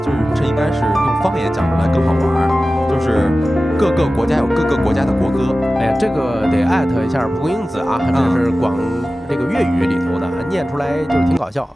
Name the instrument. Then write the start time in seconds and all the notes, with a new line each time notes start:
grand piano
0.06 D2
0.18 A2
0.31 F4
0.44 A4
0.57 D5
0.70 F5
0.82 A5
0.95 D6
1.08 A5
1.21 F5
1.34 A4
1.45 F4
1.59 E2
1.71 E3
1.85 C4
1.97 G4
2.09 C5
2.23 G4
2.36 G5
2.49 C6
2.63 G5
2.77 C5
2.89 G4
3.03 C4
3.16 D#2
3.29 D#3
3.43 C4
3.56 F4
3.70 A4
3.84 C5
3.96 C#2
4.10 C#3
4.23 A#3
4.36 F4
4.50 A#4
4.64 F4
4.78 C2
4.91 G2
5.06 C4
5.21 E4
5.34 G4
5.49 C5
5.62 E5
5.76 G5
5.90 E5
6.03 C5
6.17 E4
6.31 C4
6.43 F2 F5
6.69 A4
6.97 G4
7.23 A4
7.49 F5
7.74 C4 A4
7.99 F2 F5
8.26 A#4
8.51 A4
8.78 A#4
9.04 F5
9.29 D4 A#4
9.55 F2 F5
9.81 A#4
10.07 A4
10.32 A#4
10.58 F5
10.84 C#4 A#4
11.09 F2 F5